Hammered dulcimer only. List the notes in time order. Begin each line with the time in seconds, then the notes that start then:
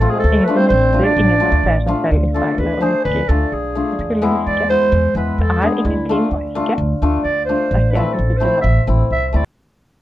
0.01 A3 C4 F4
0.48 A3 D4 F4
0.93 A3 D4 F4
1.40 A3 D4 F4
1.87 A3 D4 F4
2.34 A3 D4 F4
2.81 A3 D4 G#4
3.29 A3 D4 F4
3.75 A3 D4 F4
4.22 G#3 B3 E4
4.69 G#3 B3 E4
5.16 G#3 B3 E4
5.62 G#3 B3 D4
6.09 A3 D4 F4
6.55 A3 D4 F4
7.02 A3 D4 F4
7.49 A3 D4 F4
7.95 A3 C4 E4
8.40 A3 C4 E4
8.87 A3 C4 E4
9.33 A3 C4 E4